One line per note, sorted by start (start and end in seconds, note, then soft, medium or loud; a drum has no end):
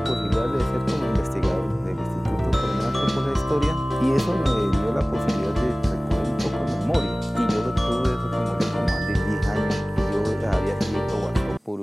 0.00 0.31 E4 medium
0.00 0.34 F4 medium
0.00 0.34 A4 medium
0.00 0.33 C5 medium
0.00 0.23 D5 medium
0.05 0.30 A#1 medium
0.05 0.33 F6 medium
0.05 closed hi-hat medium
0.31 1.38 C2 medium
0.31 1.11 G2 medium
0.31 0.53 E4 medium
0.31 0.53 G4 medium
0.31 0.54 A#4 medium
0.31 0.54 C5 medium
0.31 0.84 E6 medium
0.31 kick loud
0.31 closed hi-hat medium
0.59 0.92 E4 medium
0.59 0.92 G4 medium
0.59 0.92 A#4 medium
0.59 0.93 C5 medium
0.59 kick medium
0.59 closed hi-hat medium
0.87 snare medium
0.87 closed hi-hat medium
1.00 1.33 E4 medium
1.00 1.33 G4 medium
1.00 1.33 A#4 medium
1.00 1.34 D5 medium
1.15 kick medium
1.15 closed hi-hat medium
1.42 1.94 C2 medium
1.42 1.64 E4 medium
1.42 1.64 G4 medium
1.42 1.64 A#4 medium
1.42 1.64 C5 medium
1.42 kick medium
1.42 snare soft
1.70 high tom medium
1.98 2.23 A#1 medium
1.98 2.24 D5 soft
1.98 2.24 A#5 medium
2.25 2.51 A#1 medium
2.25 2.39 A#4 soft
2.25 2.38 G5 medium
2.25 floor tom medium
2.39 2.51 G4 medium
2.39 2.65 E5 medium
2.39 floor tom medium
2.52 3.59 C2 loud
2.52 3.31 G2 medium
2.52 2.85 E4 medium
2.52 2.85 G4 medium
2.52 2.85 C5 medium
2.52 2.85 D5 medium
2.52 2.96 E6 loud
2.52 kick medium
2.52 crash medium
2.52 tambourine soft
2.66 closed hi-hat soft
2.80 closed hi-hat medium
2.80 tambourine soft
2.93 3.26 E4 medium
2.93 3.26 G4 medium
2.93 3.27 C5 medium
2.93 3.27 D5 medium
2.93 3.37 D6 medium
2.93 closed hi-hat soft
3.07 snare medium
3.07 tambourine medium
3.35 3.78 E4 medium
3.35 3.79 G4 medium
3.35 3.79 C5 medium
3.35 3.79 D5 medium
3.35 3.62 C6 medium
3.35 kick medium
3.35 closed hi-hat medium
3.35 tambourine soft
3.49 closed hi-hat medium
3.63 4.15 C2 medium
3.63 4.48 C6 medium
3.63 kick medium
3.63 closed hi-hat medium
3.63 tambourine soft
3.77 closed hi-hat soft
3.90 4.23 E4 medium
3.90 4.23 G4 medium
3.90 4.23 C5 medium
3.90 4.24 D5 medium
3.90 closed hi-hat medium
4.04 closed hi-hat medium
4.18 4.44 A#1 medium
4.18 snare loud
4.18 tambourine medium
4.31 4.64 E4 medium
4.31 4.64 G4 medium
4.31 4.64 C5 medium
4.31 4.65 D5 medium
4.46 4.72 C2 medium
4.46 5.25 E6 medium
4.46 kick medium
4.46 closed hi-hat medium
4.46 tambourine soft
4.60 closed hi-hat soft
4.72 5.80 D2 medium
4.72 5.52 A2 medium
4.72 5.05 E4 medium
4.72 5.06 F4 medium
4.72 5.06 A4 medium
4.72 5.06 D5 medium
4.72 kick loud
4.72 closed hi-hat medium
4.87 closed hi-hat soft
5.01 kick medium
5.01 closed hi-hat medium
5.01 tambourine soft
5.13 5.47 E4 medium
5.13 5.47 F4 medium
5.13 5.47 A4 medium
5.13 5.47 D5 medium
5.13 closed hi-hat soft
5.28 snare loud
5.28 tambourine medium
5.43 snare soft
5.55 5.99 E4 medium
5.55 5.99 F4 medium
5.55 5.99 A4 medium
5.55 6.00 D5 loud
5.55 kick medium
5.55 closed hi-hat medium
5.55 tambourine soft
5.70 closed hi-hat soft
5.83 6.35 D2 medium
5.83 kick medium
5.83 closed hi-hat medium
5.83 tambourine soft
6.10 6.43 E4 medium
6.10 6.43 F4 medium
6.10 6.44 A4 medium
6.10 6.44 D5 medium
6.10 kick medium
6.10 closed hi-hat medium
6.10 tambourine soft
6.25 closed hi-hat medium
6.39 6.65 C2 medium
6.39 snare loud
6.39 tambourine medium
6.52 6.85 E4 medium
6.52 6.85 F4 medium
6.52 6.85 A4 medium
6.52 6.86 D5 medium
6.52 closed hi-hat soft
6.67 6.92 A1 medium
6.67 closed hi-hat medium
6.67 tambourine soft
6.81 closed hi-hat soft
6.93 8.01 A#1 loud
6.93 7.26 D4 medium
6.93 7.26 F4 medium
6.93 7.27 A#4 medium
6.93 7.27 D5 medium
6.93 7.33 F6 medium
6.93 kick loud
6.93 closed hi-hat medium
7.08 closed hi-hat soft
7.22 closed hi-hat medium
7.22 tambourine soft
7.35 7.68 D4 medium
7.35 7.68 F4 medium
7.35 7.68 A#4 medium
7.35 7.68 D5 medium
7.35 7.75 E6 medium
7.35 closed hi-hat soft
7.49 snare loud
7.49 tambourine medium
7.64 closed hi-hat soft
7.76 8.20 D4 medium
7.76 8.20 F4 medium
7.76 8.20 A#4 medium
7.76 7.84 C5 medium
7.76 8.06 D6 medium
7.76 kick medium
7.76 closed hi-hat medium
7.76 tambourine medium
7.84 8.24 D5 medium
7.91 closed hi-hat medium
8.04 8.56 A#1 medium
8.04 8.90 F6 medium
8.04 kick medium
8.04 closed hi-hat medium
8.04 tambourine soft
8.19 closed hi-hat soft
8.31 8.64 D4 medium
8.31 8.64 F4 medium
8.31 8.65 A#4 medium
8.31 8.65 D5 medium
8.31 closed hi-hat medium
8.45 closed hi-hat medium
8.59 8.85 A1 medium
8.59 snare loud
8.59 tambourine medium
8.72 9.05 D4 medium
8.72 9.06 F4 medium
8.72 9.06 A#4 medium
8.72 9.06 D5 medium
8.72 closed hi-hat soft
8.87 9.15 F1 medium
8.87 9.66 A6 loud
8.87 kick medium
8.87 closed hi-hat medium
8.87 tambourine medium
9.01 closed hi-hat soft
9.14 10.21 G1 loud
9.14 9.94 G2 medium
9.14 9.93 D3 medium
9.14 9.47 G4 medium
9.14 9.47 A4 medium
9.14 9.47 A#4 medium
9.14 9.47 D5 medium
9.14 kick loud
9.14 closed hi-hat medium
9.14 tambourine soft
9.42 kick medium
9.42 closed hi-hat medium
9.42 tambourine medium
9.55 9.88 G4 medium
9.55 9.88 A4 medium
9.55 9.88 A#4 medium
9.55 9.89 D5 loud
9.55 closed hi-hat soft
9.70 snare medium
9.70 tambourine medium
9.85 closed hi-hat soft
9.96 10.40 G4 medium
9.96 10.40 A4 medium
9.96 10.41 A#4 medium
9.96 10.41 D5 medium
9.96 kick medium
9.96 closed hi-hat medium
9.96 tambourine medium
10.12 closed hi-hat soft
10.25 10.77 G1 medium
10.25 closed hi-hat medium
10.25 tambourine soft
10.40 closed hi-hat soft
10.52 10.85 G4 medium
10.52 10.85 A4 medium
10.52 10.85 A#4 medium
10.52 10.85 D5 medium
10.52 kick medium
10.52 closed hi-hat medium
10.52 tambourine soft
10.66 closed hi-hat medium
10.80 11.06 F1 medium
10.80 snare loud
10.80 tambourine medium
10.93 11.26 G4 medium
10.93 11.27 A4 medium
10.93 11.27 A#4 medium
10.93 11.27 D5 medium
11.08 11.34 A#1 medium
11.08 open hi-hat medium
11.08 tambourine soft
11.23 closed hi-hat soft
11.35 11.58 C2 loud
11.35 11.58 G2 medium
11.35 11.58 C3 medium
11.35 11.58 E3 medium
11.35 11.58 G3 medium
11.35 11.58 C4 medium
11.35 11.58 D4 medium
11.35 11.58 E4 medium
11.35 11.58 G4 medium
11.35 11.58 C5 medium
11.35 11.58 D5 medium
11.35 kick loud
11.35 closed hi-hat medium
11.35 tambourine soft
11.50 closed hi-hat soft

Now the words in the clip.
posibilidad de ser como investigador del Instituto Colombiano de Antropología e Historia y eso me dio la posibilidad de recoger un poco de memorias. Y yo lo tuve, esas memorias, con más de 10 años y yo había escrito WhatsApp por